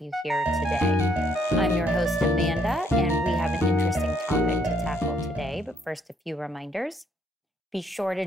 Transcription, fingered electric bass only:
0.46 0.74 D#2 medium
0.81 1.09 F#2 medium
1.16 1.30 D#2 loud
1.51 1.79 A#1 medium
1.86 2.14 A#1 medium
2.21 2.49 D2 medium
2.56 2.70 A#1 loud
2.91 3.19 D2 medium
3.26 3.54 D#2 medium
3.60 3.89 F#2 medium
3.96 4.10 D#2 loud
4.31 4.59 A#1 medium
4.66 4.94 A#1 loud
5.01 5.29 D2 medium
5.36 5.50 A#1 loud
5.54 5.69 F2 medium
5.71 5.86 D2 medium
5.88 6.04 A#1 medium

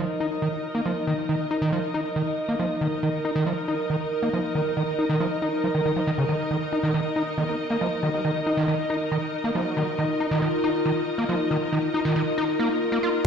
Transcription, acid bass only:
0.20 0.27 D#4 medium
0.42 0.49 D#3 medium
0.75 0.81 A#3 medium
0.86 0.92 F3 medium
1.07 1.14 D#3 medium
1.29 1.36 D#3 medium
1.51 1.57 D#4 medium
1.62 1.71 D#3 loud
1.73 1.79 F3 medium
1.94 2.01 D#4 medium
2.16 2.23 D#3 medium
2.49 2.55 A#3 medium
2.59 2.66 F3 medium
2.81 2.88 D#3 medium
3.03 3.09 D#3 medium
3.25 3.31 D#4 medium
3.36 3.45 D#3 loud
3.46 3.53 F3 medium
3.68 3.75 D#4 medium
3.90 3.96 D#3 medium
4.23 4.29 A#3 medium
4.33 4.40 F3 medium
4.55 4.62 D#3 medium
4.77 4.83 D#3 medium
4.99 5.05 D#4 medium
5.09 5.19 D#3 loud
5.20 5.27 F3 medium
5.42 5.49 D#4 medium
5.64 5.68 F3 medium
5.75 5.81 D#3 medium
5.86 5.92 D#3 medium
5.96 6.00 F3 medium
6.07 6.11 D#3 loud
6.18 6.25 C#3 medium
6.29 6.36 D#3 medium
6.51 6.57 D#3 medium
6.73 6.79 D#4 medium
6.83 6.93 D#3 loud
6.94 7.01 D#3 medium
7.16 7.22 D#4 medium
7.38 7.44 D#3 medium
7.70 7.77 A#3 medium
7.81 7.88 F3 medium
8.03 8.09 D#3 medium
8.25 8.31 D#3 medium
8.46 8.53 D#4 medium
8.57 8.67 D#3 loud
8.68 8.75 D#3 medium
8.90 8.96 D#4 medium
9.12 9.18 D#3 medium
9.44 9.51 A#3 medium
9.55 9.62 F3 medium
9.77 9.83 D#3 medium
9.99 10.05 D#3 medium
10.20 10.27 D#4 medium
10.31 10.41 D#3 loud
10.42 10.49 D#3 medium
10.64 10.70 D#4 medium
10.86 10.92 D#3 medium
11.18 11.25 A#3 medium
11.29 11.36 F3 medium
11.51 11.57 D#3 medium
11.72 11.79 D#3 medium
11.94 12.01 D#4 medium
12.05 12.15 D#3 loud
12.16 12.22 D#3 medium
12.38 12.44 D#4 medium
12.59 12.69 A#3 medium
12.92 12.99 A#3 medium
13.03 13.09 F4 medium

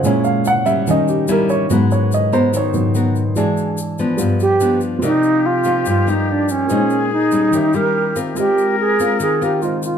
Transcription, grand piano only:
0.03 0.31 A#2 soft
0.03 0.31 G#3 soft
0.03 0.31 C#4 soft
0.03 0.25 C#5 medium
0.24 0.45 F5 medium
0.47 0.67 F#5 medium
0.66 0.86 E5 medium
0.87 1.66 D#3 soft
0.87 1.66 G3 soft
0.87 1.67 C#4 soft
0.87 1.09 D#5 medium
1.09 1.29 G4 medium
1.31 1.50 A#4 medium
1.50 1.70 C#5 medium
1.70 2.72 G#2 soft
1.70 2.72 F#3 soft
1.70 2.72 B3 soft
1.70 1.92 B4 medium
1.92 2.11 C#5 medium
2.14 2.33 D#5 medium
2.33 2.53 C5 medium
2.57 2.94 C#5 medium
2.73 2.92 G#2 soft
2.73 2.92 F#3 soft
2.73 2.92 B3 soft
3.35 4.15 E3 soft
3.35 4.15 G#3 soft
3.35 4.15 D4 medium
4.17 4.46 G3 soft
4.17 4.46 B3 soft
4.17 4.46 F4 medium
4.99 6.64 C4 soft
4.99 6.64 F4 soft
4.99 6.65 G4 soft
4.99 6.66 A#4 soft
5.04 6.66 D5 soft
5.04 6.67 D#5 soft
6.66 7.49 A#3 medium
6.66 7.50 F4 soft
6.66 7.51 G#4 soft
6.66 7.51 C5 soft
6.71 7.52 C#5 soft
6.71 7.52 D#5 medium
7.51 8.33 D#3 soft
7.51 8.34 G4 soft
7.51 8.35 A#4 soft
7.55 8.36 C#5 soft
7.55 8.36 E5 medium
8.34 9.58 G#3 soft
8.34 9.59 F4 soft
8.34 9.59 A#4 soft
8.38 9.60 C5 soft
8.38 9.61 D#5 soft
9.62 9.97 G#3 soft
9.62 9.97 F4 soft
9.62 9.97 A#4 soft
9.62 9.97 C5 soft
9.62 9.97 D#5 soft

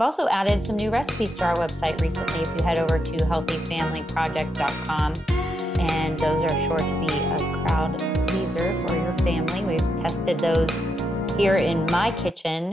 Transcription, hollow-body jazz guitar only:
5.30 6.20 F#4 medium
6.20 6.50 A#4 medium
6.51 6.80 G#4 medium
6.80 7.10 F#4 medium
7.11 7.38 G#4 medium
7.40 8.01 F#4 medium
8.00 8.61 D#4 medium
8.61 8.90 F4 medium
8.90 9.75 F#4 medium

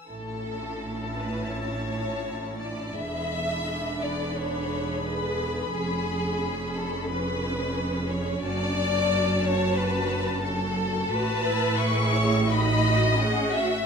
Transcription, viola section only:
0.11 2.96 C#4 medium
0.11 2.95 E4 medium
2.98 5.69 D4 medium
2.98 8.41 G#4 medium
5.73 11.09 C#4 medium
8.45 11.10 F#4 medium
11.12 11.44 F#4 medium
11.46 12.47 E4 medium
11.80 12.49 G#4 medium
12.49 13.18 D#4 medium
12.49 12.82 F#4 medium
12.83 13.18 F#4 medium
13.17 13.86 C#4 medium
13.17 13.52 G#4 medium
13.52 13.86 F#4 medium

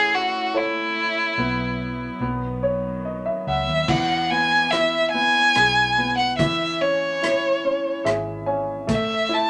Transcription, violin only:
0.00 0.17 G#4 loud
0.15 0.59 F#4 medium
0.57 2.22 E4 medium
3.49 3.91 E5 medium
3.89 4.32 F#5 medium
4.31 4.73 G#5 medium
4.71 5.11 E5 medium
5.11 6.13 G#5 loud
6.18 6.37 F#5 medium
6.38 6.83 E5 medium
6.81 8.05 C#5 medium
8.92 9.35 E5 medium
9.34 9.49 A5 medium

